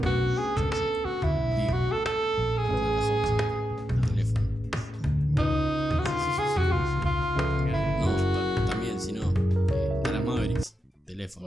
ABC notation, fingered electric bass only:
X:1
M:4/4
L:1/16
Q:"Swing 16ths" 1/4=90
K:Bdor
V:1 name="Fingered electric bass" clef=bass
B,,,2 z C,, z3 D,, B,,,2 B,,, z3 ^A,,,2 | A,,,2 z A,,, z3 B,,, A,,,2 G,,, z3 D,,2 | C,,2 z ^D,, z3 ^E,, C,,2 C,, z C,,2 =G,,,2 | F,,,2 z G,,, z3 F,,, F,,2 C,,2 =C,, z _B,,, C,, |]